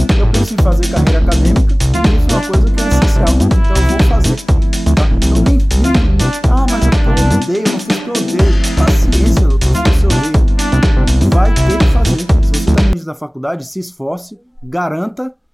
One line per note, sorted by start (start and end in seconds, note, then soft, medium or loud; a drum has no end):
0.09 kick loud
0.09 snare loud
0.09 closed hi-hat medium
0.09 shaker soft
0.23 0.31 A2 medium
0.34 0.43 G2 loud
0.34 0.41 G3 medium
0.34 0.41 B3 medium
0.34 0.41 C4 medium
0.34 0.41 E4 loud
0.34 open hi-hat loud
0.34 shaker medium
0.48 closed hi-hat soft
0.48 shaker soft
0.58 0.68 D2 loud
0.58 0.93 F3 medium
0.58 0.93 A3 medium
0.58 0.93 C4 medium
0.58 0.93 E4 loud
0.58 kick loud
0.58 closed hi-hat medium
0.58 shaker soft
0.72 closed hi-hat soft
0.83 open hi-hat loud
0.83 shaker medium
0.96 1.04 D2 medium
0.96 1.02 F3 medium
0.96 1.02 A3 medium
0.96 1.02 C4 medium
0.96 1.02 E4 medium
0.96 closed hi-hat soft
0.96 shaker soft
1.07 kick loud
1.07 snare loud
1.07 closed hi-hat medium
1.07 shaker soft
1.20 1.28 D1 medium
1.20 1.42 F3 medium
1.20 1.42 A3 medium
1.20 1.42 C4 medium
1.20 1.42 E4 medium
1.32 1.46 C2 medium
1.32 open hi-hat loud
1.32 shaker medium
1.45 1.53 A1 medium
1.45 1.54 F3 medium
1.45 1.54 A3 medium
1.45 1.54 C4 medium
1.45 1.54 E4 medium
1.45 closed hi-hat soft
1.45 shaker soft
1.56 kick loud
1.56 closed hi-hat medium
1.56 shaker soft
1.69 closed hi-hat soft
1.80 1.93 C2 medium
1.80 open hi-hat loud
1.80 shaker medium
1.93 2.03 D2 soft
1.93 1.99 F3 medium
1.93 1.99 A3 medium
1.93 2.00 C4 medium
1.93 2.00 E4 medium
1.93 2.10 F4 medium
1.93 closed hi-hat soft
1.93 shaker soft
2.04 2.31 D2 medium
2.04 kick loud
2.04 snare loud
2.04 closed hi-hat medium
2.04 shaker soft
2.29 2.38 C3 loud
2.29 2.36 G3 medium
2.29 2.36 B3 medium
2.29 2.36 C4 medium
2.29 2.47 D4 medium
2.29 2.36 E4 loud
2.29 open hi-hat loud
2.29 shaker medium
2.43 closed hi-hat soft
2.43 shaker soft
2.53 2.63 C2 loud
2.53 2.88 G3 medium
2.53 2.88 B3 medium
2.53 2.88 C4 medium
2.53 2.88 E4 loud
2.53 kick loud
2.53 closed hi-hat medium
2.53 shaker soft
2.67 closed hi-hat soft
2.78 3.27 D4 medium
2.78 open hi-hat medium
2.78 shaker medium
2.91 2.99 C2 medium
2.91 2.97 G3 medium
2.91 2.97 B3 medium
2.91 2.97 C4 medium
2.91 2.97 E4 medium
2.91 closed hi-hat medium
2.91 shaker soft
3.02 kick loud
3.02 snare loud
3.02 closed hi-hat medium
3.02 shaker soft
3.15 3.23 C3 medium
3.15 3.37 G3 medium
3.15 3.37 B3 medium
3.15 3.37 C4 medium
3.15 3.37 E4 medium
3.27 3.41 C2 medium
3.27 open hi-hat loud
3.27 shaker medium
3.40 3.48 G2 medium
3.40 3.49 G3 medium
3.40 3.49 B3 medium
3.40 3.49 C4 medium
3.40 3.49 E4 medium
3.40 closed hi-hat medium
3.40 shaker soft
3.51 4.20 E4 loud
3.51 kick loud
3.51 closed hi-hat medium
3.51 shaker soft
3.64 closed hi-hat soft
3.75 3.88 C2 medium
3.75 open hi-hat loud
3.75 shaker medium
3.88 3.98 C2 soft
3.88 3.94 G3 medium
3.88 3.94 B3 medium
3.88 3.95 C4 medium
3.88 3.95 E4 medium
3.88 closed hi-hat medium
3.88 shaker soft
3.99 4.26 C2 medium
3.99 kick loud
3.99 snare loud
3.99 closed hi-hat medium
3.99 shaker soft
4.24 4.34 C3 loud
4.24 4.31 G3 medium
4.24 4.31 B3 medium
4.24 4.31 C4 medium
4.24 4.31 E4 loud
4.24 open hi-hat loud
4.24 shaker medium
4.38 closed hi-hat soft
4.38 shaker soft
4.48 4.58 D2 loud
4.48 4.83 F3 medium
4.48 4.83 A3 medium
4.48 4.83 C4 medium
4.48 4.84 E4 loud
4.48 kick loud
4.48 closed hi-hat medium
4.48 shaker soft
4.62 closed hi-hat soft
4.73 open hi-hat loud
4.73 shaker medium
4.86 4.94 D2 medium
4.86 4.92 F3 medium
4.86 4.92 A3 medium
4.86 4.92 C4 medium
4.86 4.92 E4 loud
4.86 closed hi-hat medium
4.86 shaker soft
4.97 kick loud
4.97 snare loud
4.97 closed hi-hat medium
4.97 shaker soft
5.11 5.18 D1 medium
5.11 5.32 F3 medium
5.11 5.32 A3 medium
5.11 5.32 C4 medium
5.11 5.32 E4 medium
5.22 5.37 C2 medium
5.22 open hi-hat medium
5.22 shaker medium
5.35 5.43 A1 medium
5.35 5.44 F3 medium
5.35 5.44 A3 medium
5.35 5.44 C4 medium
5.35 5.44 E4 medium
5.35 closed hi-hat medium
5.35 shaker soft
5.46 kick loud
5.46 closed hi-hat medium
5.46 shaker soft
5.60 closed hi-hat soft
5.71 5.84 C2 medium
5.71 open hi-hat loud
5.71 shaker medium
5.84 5.93 D2 soft
5.84 5.89 F3 medium
5.84 5.90 A3 medium
5.84 5.90 C4 medium
5.84 5.90 E4 medium
5.84 6.00 F4 medium
5.84 closed hi-hat medium
5.84 shaker soft
5.95 6.21 D2 medium
5.95 kick loud
5.95 snare loud
5.95 closed hi-hat medium
5.95 shaker soft
6.19 6.29 C3 loud
6.19 6.26 G3 medium
6.19 6.26 B3 medium
6.19 6.26 C4 medium
6.19 6.37 D4 medium
6.19 6.26 E4 loud
6.19 open hi-hat medium
6.19 shaker medium
6.33 closed hi-hat medium
6.33 shaker soft
6.44 6.53 C2 loud
6.44 6.78 G3 medium
6.44 6.78 B3 medium
6.44 6.79 C4 medium
6.44 6.79 E4 loud
6.44 kick loud
6.44 closed hi-hat medium
6.44 shaker soft
6.57 closed hi-hat soft
6.68 6.91 E4 medium
6.68 open hi-hat loud
6.68 shaker medium
6.81 6.89 C2 medium
6.81 6.87 G3 medium
6.81 6.87 B3 medium
6.81 6.87 C4 medium
6.81 6.87 E4 medium
6.81 closed hi-hat medium
6.81 shaker soft
6.92 7.42 D4 loud
6.92 kick loud
6.92 snare loud
6.92 closed hi-hat medium
6.92 shaker soft
7.05 7.14 C3 medium
7.05 7.27 G3 medium
7.05 7.27 B3 medium
7.05 7.27 C4 medium
7.05 7.27 E4 medium
7.17 7.32 C2 medium
7.17 open hi-hat loud
7.17 shaker medium
7.30 7.38 G2 medium
7.30 7.39 G3 medium
7.30 7.39 B3 medium
7.30 7.39 C4 medium
7.30 7.40 E4 medium
7.30 closed hi-hat medium
7.30 shaker soft
7.42 closed hi-hat medium
7.42 shaker soft
7.55 closed hi-hat soft
7.65 7.77 G3 medium
7.65 7.77 B3 medium
7.65 7.77 C4 medium
7.65 7.77 E4 medium
7.65 snare medium
7.65 open hi-hat loud
7.65 shaker medium
7.79 closed hi-hat medium
7.79 shaker soft
7.90 snare loud
7.90 closed hi-hat medium
7.90 shaker soft
8.14 8.36 G3 medium
8.14 8.36 B3 medium
8.14 8.36 C4 medium
8.14 8.37 E4 loud
8.14 open hi-hat medium
8.14 shaker medium
8.28 closed hi-hat medium
8.28 shaker soft
8.39 8.48 D2 loud
8.39 8.73 F3 medium
8.39 8.74 A3 medium
8.39 8.74 C4 medium
8.39 8.74 E4 loud
8.39 kick loud
8.39 closed hi-hat medium
8.39 crash medium
8.39 shaker soft
8.53 closed hi-hat soft
8.64 open hi-hat loud
8.64 shaker medium
8.77 8.85 D2 medium
8.77 8.82 F3 medium
8.77 8.82 A3 medium
8.77 8.83 C4 medium
8.77 8.83 E4 loud
8.77 closed hi-hat medium
8.77 shaker soft
8.88 kick loud
8.88 snare loud
8.88 closed hi-hat medium
8.88 shaker soft
9.01 9.09 D1 medium
9.01 9.22 F3 medium
9.01 9.22 A3 medium
9.01 9.23 C4 medium
9.01 9.23 E4 medium
9.12 9.27 C2 medium
9.12 open hi-hat loud
9.12 shaker medium
9.25 9.33 A1 medium
9.25 9.34 F3 medium
9.25 9.35 A3 medium
9.25 9.35 C4 medium
9.25 9.35 E4 medium
9.25 closed hi-hat medium
9.25 shaker soft
9.37 kick loud
9.37 closed hi-hat medium
9.37 shaker soft
9.50 closed hi-hat soft
9.61 9.74 C2 medium
9.61 open hi-hat loud
9.61 shaker medium
9.74 9.83 D2 soft
9.74 9.80 F3 medium
9.74 9.80 A3 medium
9.74 9.80 C4 medium
9.74 9.80 E4 medium
9.74 9.91 F4 medium
9.74 closed hi-hat medium
9.74 shaker soft
9.85 10.11 D2 medium
9.85 kick loud
9.85 snare loud
9.85 closed hi-hat medium
9.85 shaker soft
10.10 10.19 C3 loud
10.10 10.17 G3 medium
10.10 10.17 B3 medium
10.10 10.17 C4 medium
10.10 10.28 D4 medium
10.10 10.17 E4 loud
10.10 open hi-hat loud
10.10 shaker medium
10.23 closed hi-hat medium
10.23 shaker soft
10.34 10.44 C2 loud
10.34 10.69 G3 medium
10.34 10.69 B3 medium
10.34 10.69 C4 medium
10.34 10.69 E4 loud
10.34 kick loud
10.34 closed hi-hat medium
10.34 shaker soft
10.48 closed hi-hat soft
10.59 11.07 D4 medium
10.59 open hi-hat loud
10.59 shaker medium
10.72 10.80 C2 medium
10.72 10.77 G3 medium
10.72 10.78 B3 medium
10.72 10.78 C4 medium
10.72 10.78 E4 medium
10.72 closed hi-hat medium
10.72 shaker soft
10.83 kick loud
10.83 snare loud
10.83 closed hi-hat medium
10.83 shaker soft
10.96 11.04 C3 medium
10.96 11.18 G3 medium
10.96 11.18 B3 medium
10.96 11.18 C4 medium
10.96 11.18 E4 medium
11.07 11.23 C2 medium
11.07 open hi-hat loud
11.07 shaker medium
11.21 11.29 G2 medium
11.21 11.30 G3 medium
11.21 11.30 B3 medium
11.21 11.30 C4 medium
11.21 11.30 E4 medium
11.21 closed hi-hat medium
11.21 shaker soft
11.32 12.01 E4 medium
11.32 kick loud
11.32 closed hi-hat medium
11.32 shaker soft
11.45 closed hi-hat soft
11.56 11.69 C2 medium
11.56 open hi-hat loud
11.56 shaker medium
11.70 11.79 C2 soft
11.70 11.75 G3 medium
11.70 11.75 B3 medium
11.70 11.75 C4 medium
11.70 11.76 E4 medium
11.70 closed hi-hat medium
11.70 shaker soft
11.80 12.07 C2 medium
11.80 kick loud
11.80 snare loud
11.80 closed hi-hat medium
11.80 shaker soft
12.05 12.14 C3 loud
12.05 12.12 G3 medium
12.05 12.12 B3 medium
12.05 12.12 C4 medium
12.05 12.12 E4 loud
12.05 open hi-hat loud
12.05 shaker medium
12.18 closed hi-hat medium
12.18 shaker soft
12.29 12.39 D2 loud
12.29 12.64 F3 medium
12.29 12.64 A3 medium
12.29 12.64 C4 medium
12.29 12.64 E4 loud
12.29 kick loud
12.29 closed hi-hat medium
12.29 shaker soft
12.43 closed hi-hat soft
12.54 open hi-hat loud
12.54 shaker medium
12.67 12.75 D2 medium
12.67 12.73 F3 medium
12.67 12.73 A3 medium
12.67 12.73 C4 medium
12.67 12.73 E4 medium
12.67 closed hi-hat soft
12.67 shaker soft
12.78 kick loud
12.78 snare loud
12.78 closed hi-hat medium
12.78 shaker soft